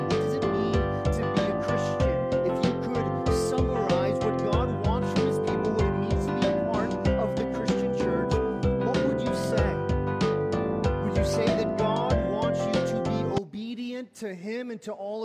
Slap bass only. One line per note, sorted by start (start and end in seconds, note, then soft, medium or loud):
0.11 0.33 G1 medium
0.42 0.75 A1 loud
0.73 0.96 G1 loud
1.05 1.28 G1 loud
1.37 1.60 A1 loud
1.68 1.91 G1 loud
2.00 2.23 F1 loud
2.31 2.54 F1 loud
2.63 2.86 F1 loud
2.95 3.17 G1 medium
3.26 3.49 F1 loud
3.58 3.81 F1 loud
3.90 4.12 G1 medium
4.21 4.44 F1 medium
4.53 4.75 G1 loud
4.84 5.07 G1 medium
5.16 5.38 G1 loud
5.47 5.70 A1 medium
5.79 6.02 G1 loud
6.11 6.33 G1 loud
6.42 6.65 A1 medium
6.74 6.96 B1 loud
7.05 7.28 C2 loud
7.37 7.59 C2 loud
7.68 7.91 C2 medium
8.00 8.23 D2 loud
8.31 8.54 C2 loud
8.63 8.86 C2 medium
8.95 9.17 D2 loud
9.26 9.49 F1 loud
9.58 9.81 G1 loud
9.89 10.12 G1 loud
10.21 10.44 G1 loud
10.53 10.85 A1 loud
10.84 11.07 G1 loud
11.16 11.39 G1 loud
11.47 11.70 A1 loud
11.79 12.02 G1 medium
12.10 12.33 F1 loud
12.42 12.65 F1 loud
12.74 12.96 F1 medium
13.05 13.28 G1 medium